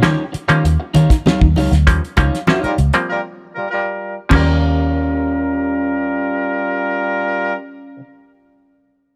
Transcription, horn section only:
2.64 2.73 G3 medium
2.64 2.74 F4 medium
2.64 2.73 A#4 loud
3.09 3.19 G3 medium
3.09 3.19 F4 medium
3.09 3.19 A#4 medium
3.55 3.66 G3 medium
3.55 3.65 F4 medium
3.55 3.65 A#4 medium
3.71 4.15 G3 medium
3.71 4.14 F4 medium
3.71 4.14 A#4 loud
4.33 7.53 G3 medium
4.33 7.53 F4 medium
4.33 7.53 A#4 medium

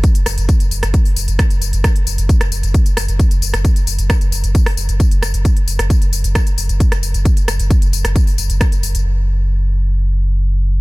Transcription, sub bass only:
0.26 0.37 F#1 loud
0.38 0.49 F#1 medium
0.60 0.71 F#1 medium
0.71 0.82 F#1 loud
0.83 0.94 F#1 medium
1.16 1.27 F#1 loud
1.28 1.39 F#1 medium
1.51 1.61 F#1 medium
1.62 1.73 F#1 loud
1.73 1.84 F#1 medium
2.07 2.18 F#1 loud
2.18 2.29 F#1 medium
2.41 2.51 F#1 medium
2.52 2.63 F#1 loud
2.63 2.74 F#1 medium
2.97 3.08 F#1 loud
3.08 3.19 F#1 medium
3.31 3.42 F#1 medium
3.42 3.53 F#1 loud
3.54 3.64 F#1 medium
3.87 3.98 F#1 loud
3.99 4.09 F#1 medium
4.21 4.32 F#1 medium
4.32 4.43 F#1 loud
4.44 4.55 F#1 medium
4.77 4.88 F#1 loud
4.89 5.00 F#1 medium
5.11 5.22 F#1 medium
5.22 5.33 F#1 loud
5.34 5.45 F#1 medium
5.67 5.78 F#1 loud
5.79 5.90 F#1 medium
6.02 6.12 F#1 medium
6.13 6.24 F#1 loud
6.24 6.35 F#1 medium
6.58 6.69 F#1 loud
6.69 6.80 F#1 medium
6.92 7.02 F#1 medium
7.03 7.14 F#1 loud
7.14 7.25 F#1 medium
7.48 7.59 F#1 loud
7.59 7.70 F#1 medium
7.82 7.92 F#1 medium
7.93 8.04 F#1 loud
8.05 8.15 F#1 medium
8.38 8.49 F#1 loud
8.50 8.61 F#1 medium
8.72 8.83 F#1 medium
8.83 8.94 F#1 loud
8.95 9.05 F#1 medium
9.06 10.80 F#1 medium

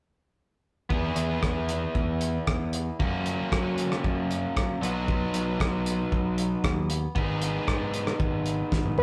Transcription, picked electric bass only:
0.90 1.11 E2 medium
1.16 1.37 E2 medium
1.95 2.37 E2 medium
2.47 2.89 E2 medium
3.00 3.41 F#2 medium
3.52 3.93 F#3 medium
4.04 4.46 F#2 medium
4.56 4.77 F#2 medium
4.82 5.24 B1 medium
5.34 5.54 B1 medium
5.60 6.01 B1 medium
6.12 6.53 B1 medium
6.64 7.05 D#2 medium
7.16 7.57 G#1 medium
7.68 8.09 G#2 medium
8.20 8.61 G#1 medium
8.72 9.03 G#1 medium

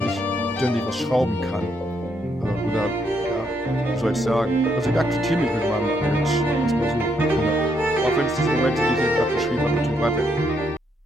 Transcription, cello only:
0.37 0.68 A#3 medium
0.79 1.09 A#3 medium
1.61 1.69 D#3 medium
1.82 2.06 F3 medium
2.04 2.27 G3 medium
2.25 2.44 F3 soft
2.45 2.49 D4 medium
2.56 2.65 F4 medium
2.66 2.87 D4 medium
2.86 3.04 F4 medium
3.05 3.27 G4 medium
3.25 3.38 F4 medium
3.36 3.43 D#4 medium
3.43 3.66 D4 medium
3.65 3.74 C4 medium
3.75 3.83 D4 medium
3.84 3.92 D#4 medium
4.03 4.08 C4 medium
4.14 4.24 A#3 medium
4.24 4.32 A3 medium
4.44 4.65 C4 medium
4.64 4.82 D#4 medium
4.82 4.93 D4 medium
4.93 5.03 F4 medium
5.02 5.42 D4 medium
5.40 5.63 A4 medium
5.61 5.71 G4 medium
5.72 5.76 F4 medium
5.81 6.01 D#4 medium
6.02 6.06 D4 loud
6.14 6.17 D#4 medium
6.23 6.42 F4 medium
6.43 6.55 D4 loud
6.54 6.65 C4 medium
6.63 6.81 A#3 medium
6.81 6.89 D4 medium
7.00 7.08 F4 medium
7.20 7.24 D#4 loud
7.29 7.33 G4 medium
7.38 7.76 D#4 loud
7.77 7.98 A4 loud
7.96 8.09 G4 medium
8.08 8.17 F4 medium
8.16 8.35 D#4 loud
8.36 8.40 F4 loud
8.46 8.55 A4 medium
8.56 8.64 F4 loud
8.75 8.96 A4 loud
8.97 9.17 A#4 loud
9.16 9.27 A4 medium
9.28 9.32 G4 medium
9.36 9.44 F4 medium
9.57 9.65 D4 medium
9.66 9.70 F4 medium
9.76 9.84 D4 medium
9.96 10.19 F4 medium
10.17 10.38 G4 medium
10.37 10.50 F4 medium
10.48 10.56 D#4 medium
10.57 10.65 D4 medium

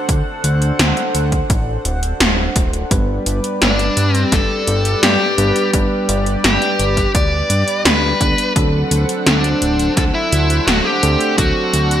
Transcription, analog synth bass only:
0.09 0.23 D2 medium
0.44 0.72 D2 medium
0.79 0.93 D2 medium
1.15 1.43 D2 medium
1.50 1.78 A1 medium
1.85 2.13 D1 medium
2.20 2.48 D1 medium
2.56 2.84 D1 loud
2.91 3.19 G1 loud
3.26 3.40 G1 medium
3.62 3.90 G1 loud
3.97 4.25 G2 medium
4.32 4.46 G1 medium
4.67 4.95 G1 medium
5.03 5.17 G2 loud
5.38 5.52 G1 loud
5.74 5.87 G1 loud
6.09 6.37 G1 loud
6.44 6.58 G1 medium
6.79 7.07 G1 medium
7.15 7.43 D2 medium
7.50 7.64 G2 medium
7.85 8.13 D2 loud
8.21 8.35 D2 medium
8.56 8.84 D2 loud
8.91 9.05 D2 medium
9.26 9.54 D2 medium
9.62 9.90 D1 medium
9.97 10.11 D2 medium
10.32 10.60 D2 loud
10.67 10.81 D1 loud
11.03 11.17 D2 loud
11.38 11.52 D2 loud
11.73 12.00 D2 loud

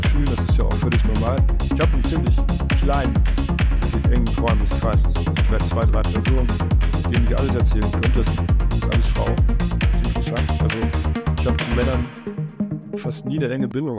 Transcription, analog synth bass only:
0.15 0.24 F2 medium
0.27 0.35 F2 loud
0.38 0.46 F2 medium
0.60 0.68 F2 medium
0.71 0.79 F2 loud
0.82 0.90 F2 medium
1.04 1.12 F2 medium
1.15 1.24 F2 loud
1.27 1.35 F2 medium
1.49 1.57 C#2 medium
1.60 1.68 C#2 medium
1.71 1.79 C#2 medium
1.93 2.01 C#2 medium
2.04 2.12 C#2 loud
2.15 2.24 C#2 medium
2.38 2.46 C#2 medium
2.49 2.57 C#2 loud
2.60 2.68 C#2 medium
2.82 2.90 C#2 medium
2.93 3.01 C#2 loud
3.04 3.12 C#2 medium
3.27 3.35 C#2 medium
3.38 3.46 C#2 loud
3.49 3.57 C#2 medium
3.71 3.79 C#2 medium
3.82 3.90 C#2 loud
3.93 4.01 C#2 medium
4.15 4.24 C#2 medium
4.27 4.35 G#1 loud
4.38 4.46 C#2 medium
4.60 4.68 C#2 medium
4.71 4.79 C#2 loud
4.82 4.90 G#1 medium
5.04 5.12 F2 medium
5.15 5.24 F2 loud
5.27 5.35 F2 medium
5.49 5.57 F2 medium
5.60 5.68 F2 loud
5.71 5.79 F2 medium
5.93 6.01 F2 medium
6.04 6.12 F2 medium
6.15 6.24 F2 medium
6.38 6.46 F2 medium
6.49 6.57 F2 medium
6.60 6.68 F2 medium
6.82 6.90 F2 medium
6.93 7.01 F2 loud
7.04 7.12 F2 medium
7.27 7.35 F2 medium
7.38 7.46 F2 loud
7.49 7.57 F2 medium
7.71 7.79 F2 medium
7.82 7.90 F2 loud
7.93 8.01 F2 medium
8.15 8.24 F2 medium
8.27 8.35 F2 loud
8.38 8.46 F2 medium
8.60 8.68 A#1 medium
8.71 8.79 A#1 loud
8.82 8.90 A#1 medium
9.04 9.12 A#1 medium
9.15 9.24 A#1 loud
9.27 9.35 A#1 medium
9.49 9.57 A#1 medium
9.60 9.68 A#1 loud
9.71 9.79 A#1 medium
9.93 10.01 A#1 medium
10.04 10.13 A#1 loud
10.15 10.24 A#1 medium
10.38 10.46 D#2 medium
10.49 10.57 D#2 loud
10.60 10.68 D#2 medium
10.82 10.90 D#2 medium
10.93 11.01 D#2 loud
11.04 11.12 D#2 medium
11.27 11.35 D#2 medium
11.38 11.46 D#2 loud
11.49 11.57 D#2 medium
11.71 11.79 C#2 medium
11.82 11.90 D#2 loud
11.93 12.01 D#2 medium

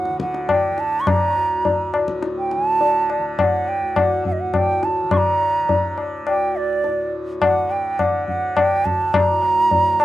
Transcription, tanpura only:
0.00 1.33 D2 soft
0.00 1.95 A2 medium
0.00 0.10 D3 soft
0.10 0.71 D3 medium
0.71 2.57 D3 medium
1.34 3.80 D2 medium
1.95 4.42 A2 medium
2.57 3.18 D3 medium
3.18 5.03 D3 medium
3.80 6.26 D2 medium
4.43 6.86 A2 medium
5.03 5.65 D3 medium
5.65 7.48 D3 medium
6.26 8.69 D2 medium
6.87 9.30 A2 soft
7.48 8.09 D3 medium
8.09 9.92 D3 medium
8.70 10.05 D2 soft
9.30 10.05 A2 medium
9.92 10.05 D3 medium

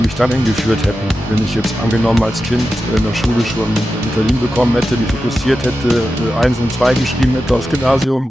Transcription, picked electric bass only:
0.04 0.51 G1 medium
0.58 0.81 D2 medium
0.84 1.08 G2 medium
1.10 1.57 G1 medium
1.64 1.88 B1 medium
1.92 2.15 B1 medium
2.17 2.41 A1 medium
2.43 2.67 E1 medium
2.69 2.93 A1 medium
2.97 3.21 A1 medium
3.23 3.47 A2 medium
3.49 3.73 A1 medium
3.75 3.99 A1 medium
4.03 4.27 D2 medium
4.29 4.77 C#2 medium
4.81 5.06 G#1 medium
5.09 5.33 C#3 medium
5.36 5.83 C#2 medium
5.90 6.13 E2 medium
6.16 6.40 D#2 medium
6.43 6.67 E1 medium
6.69 6.93 B1 medium
6.96 7.20 E1 medium
7.22 7.46 E1 medium
7.49 7.73 E2 medium
7.74 7.99 E1 medium
8.01 8.04 E1 medium

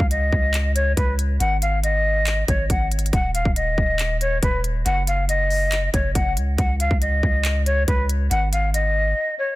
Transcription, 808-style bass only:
0.00 0.31 C#2 loud
0.33 0.95 C#2 loud
0.97 1.39 C#2 loud
1.40 2.44 G#1 loud
2.48 2.69 G#1 loud
2.70 3.11 G#1 loud
3.13 3.44 D#1 loud
3.45 3.77 D#1 loud
3.78 4.40 D#1 loud
4.43 4.84 D#1 loud
4.86 5.90 F#1 loud
5.94 6.14 F#1 loud
6.15 6.38 F#1 loud
6.37 6.57 C#2 loud
6.58 6.90 C#2 loud
6.91 7.22 C#2 loud
7.23 7.85 C#2 loud
7.88 8.29 C#2 loud
8.31 9.14 G#1 loud

